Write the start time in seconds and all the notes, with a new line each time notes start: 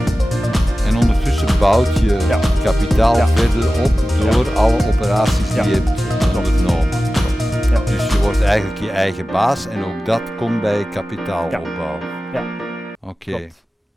Already playing: F3 A#3 D4 F4 A#4
0.07 A#1, kick, closed hi-hat, tambourine, shaker
0.20 C5, tambourine, shaker
0.31 A#2 D4 F4 C5, open hi-hat, tambourine, shaker
0.43 A#2 D5, shaker
0.55 D#1, kick, snare, clap, closed hi-hat, tambourine, shaker
0.67 D4 F4 C5, shaker
0.78 F1, open hi-hat, tambourine, shaker
0.91 tambourine, shaker
1.02 D#1 D#3 D#4 G4 A#4 F5, kick, closed hi-hat, tambourine, shaker
1.14 shaker
1.25 D#2, open hi-hat, tambourine, shaker
1.38 D#5, tambourine, shaker
1.49 D#1 D#4 G4 A#4, kick, snare, clap, closed hi-hat, tambourine, shaker
1.62 shaker
1.73 D#2 D#5, open hi-hat, tambourine, shaker
1.85 D#2 D#4 G4 A#4, shaker
1.96 D#1, kick, closed hi-hat, tambourine, shaker
2.09 F5, tambourine, shaker
2.20 D#2 D#4 G4 C5, open hi-hat, tambourine, shaker
2.33 D#2 D#5, shaker
2.43 D#1 D#5, kick, snare, clap, closed hi-hat, tambourine, shaker
2.56 D#4 G4 A#4, shaker
2.67 F1, open hi-hat, tambourine, shaker
2.80 tambourine, shaker
2.91 D#1 D#4 G4 C5, kick, closed hi-hat, tambourine, shaker
3.03 shaker
3.14 D#2 F5, open hi-hat, tambourine, shaker
3.27 tambourine, shaker
3.38 D#1 D#4 G4 A#4, kick, snare, clap, closed hi-hat, tambourine, shaker
3.51 shaker
3.62 D#2 D#5, open hi-hat, tambourine, shaker
3.74 D#2 D#4 G4 A#4, tambourine, shaker
3.85 D#1, kick, closed hi-hat, tambourine, shaker
3.98 C5, tambourine, shaker
4.09 D#2 D#4 G4 A#4, open hi-hat, tambourine, shaker
4.21 D#2 C5, shaker
4.32 G1, kick, snare, clap, closed hi-hat, tambourine, shaker
4.45 D#4 G4 A#4, shaker
4.56 G#1, open hi-hat, tambourine, shaker
4.69 tambourine, shaker
4.80 A#1 F3 A#3 D#4 F4 A#4 F5, kick, closed hi-hat, tambourine, shaker
4.92 shaker
5.03 A#2, open hi-hat, tambourine, shaker
5.16 D#5, shaker
5.27 A#1 D#4 F4 A#4, kick, snare, clap, closed hi-hat, tambourine, shaker
5.40 shaker
5.51 A#2 D#5, open hi-hat, tambourine, shaker
5.63 A#2 D#4 F4 A#4, tambourine, shaker
5.74 A#1, kick, closed hi-hat, tambourine, shaker
5.87 F5, shaker
5.98 A#2 D#4 F4 C5, open hi-hat, tambourine, shaker
6.10 A#2 D#5, shaker
6.21 G1 D#5, kick, snare, clap, closed hi-hat, tambourine, shaker
6.34 D#4 F4 A#4, shaker
6.45 G#1, open hi-hat, tambourine, shaker
6.58 tambourine, shaker
6.69 A#1 D#4 F4 A#4, kick, closed hi-hat, tambourine, shaker
6.81 shaker
6.92 A#2 F5, open hi-hat, tambourine, shaker
7.05 shaker
7.16 A#1 D#4 F4 A#4, kick, snare, clap, closed hi-hat, tambourine, shaker
7.29 shaker
7.40 A#2 D#5, open hi-hat, tambourine, shaker
7.52 A#2 D#4 F4 A#4, tambourine, shaker
7.63 A#1, closed hi-hat, tambourine, shaker
7.76 C5, shaker
7.87 A#2 D#4 F4 A#4, open hi-hat, tambourine, shaker
7.99 A#2 D#5, shaker
8.10 G1, snare, clap, closed hi-hat, tambourine, shaker
8.23 D#4 F4 A#4, shaker
8.34 G#1, open hi-hat, tambourine, shaker
8.47 shaker
8.58 F3 C4 D4 A#4
8.81 F3 C4 D4 A#4
9.28 F3 C4 D4 C5
9.76 F3 C4 D4 G4
10.12 F3 C4 D4 A#4
10.46 F3 C4 D4 A#4
10.70 F3 C4 D4 A#4
11.17 F3 C4 D4 A#4
11.65 F3 C4 D4 A#4
11.88 F5
12.01 F3 C4 D4 A#4
12.12 A#5
12.35 F3 A#3 D4 A#4
12.59 F3 A#3 D4 A#4